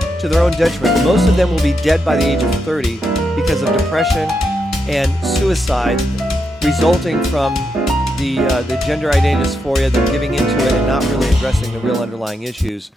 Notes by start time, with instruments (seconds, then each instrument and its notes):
0.01 upright bass F2, grand piano D5, kick, ride
0.33 upright bass D2, grand piano E5, kick, hi-hat pedal, ride
0.44 upright bass C2
0.52 upright bass A1, ride
0.63 upright bass G1, snare
0.83 grand piano F3 A3 B3 D4 F5, snare
0.94 upright bass B1, snare, hi-hat pedal
1.14 grand piano C2 E3 G3 B3 D4 B4, mid tom
1.27 upright bass C2, grand piano C5, kick, crash
1.58 upright bass D2, grand piano D5, kick, hi-hat pedal, ride
1.78 ride
1.89 upright bass E2, kick, ride
2.08 grand piano E3 G3 B3 D4 E5
2.21 upright bass C2, kick, hi-hat pedal, ride
2.40 grand piano G3 A#3 C#4 F4, ride
2.52 upright bass G2, kick, ride
2.84 upright bass F2, kick, hi-hat pedal, ride
3.02 grand piano G3 A#3 D4 E4, ride
3.15 upright bass E2, grand piano A#4, kick, ride
3.37 grand piano B4
3.47 upright bass G2, grand piano C5, kick, hi-hat pedal, ride
3.65 grand piano G#3 A#3 D#4 G4 D5, ride
3.79 upright bass F2, grand piano D#5, kick, ride
3.98 grand piano F5
4.10 upright bass G#2, grand piano G5, kick, hi-hat pedal, ride
4.29 grand piano G#5, ride
4.41 upright bass G2, grand piano G5, kick, ride
4.73 upright bass C2, kick, hi-hat pedal, ride
4.92 ride
5.04 upright bass E2, kick, ride
5.22 grand piano G3 B3 D4 F#4
5.35 upright bass B1, kick, hi-hat pedal, ride
5.55 ride
5.67 upright bass A1, kick, ride
5.84 grand piano G3 C4 C#4 G4
5.98 upright bass C2, kick, hi-hat pedal, ride
6.18 grand piano E5, ride
6.30 upright bass D2, kick, ride
6.62 upright bass E2, grand piano F5, kick, hi-hat pedal, ride
6.79 grand piano A3 C4 E4 F4, ride
6.93 upright bass C2, kick, ride
7.12 grand piano A3 C4 E4 F4, muted upright bass stroke
7.24 upright bass D2, kick, hi-hat pedal, ride
7.43 grand piano G#5
7.56 upright bass A#1, kick, ride
7.75 grand piano G#3 C4 D4 F4, muted upright bass stroke
7.87 upright bass C2, grand piano A#5, kick, hi-hat pedal, ride
8.07 ride
8.18 upright bass E2, kick, ride
8.37 grand piano G#3 C4 D4 F4, muted upright bass stroke
8.49 upright bass F2, kick, hi-hat pedal, ride
8.69 grand piano E5, ride
8.81 upright bass C2, kick, ride
9.12 upright bass E2, grand piano G5, kick, hi-hat pedal, ride
9.32 grand piano G3 B3 D4 E4
9.44 upright bass D2, kick, ride
9.65 muted upright bass stroke
9.75 upright bass C2, kick, hi-hat pedal, ride
9.94 grand piano A3 B3 D4 F4 C#5, ride
10.06 upright bass B1, grand piano D5, kick, ride
10.29 grand piano F4
10.38 upright bass A1, grand piano A3 B3 D4 F4, kick, hi-hat pedal, ride
10.42 grand piano A4
10.58 grand piano E5, snare
10.69 upright bass G#1, grand piano G#3 B3 D4 F4, kick, ride
11.00 upright bass G#1, snare, hi-hat pedal
11.20 snare
11.32 upright bass G2, kick, crash
11.53 upright bass A2
11.63 closed hi-hat
11.83 grand piano G3 A3 B3 C4 E4
11.94 closed hi-hat
12.27 closed hi-hat
12.46 closed hi-hat
12.58 upright bass G2, closed hi-hat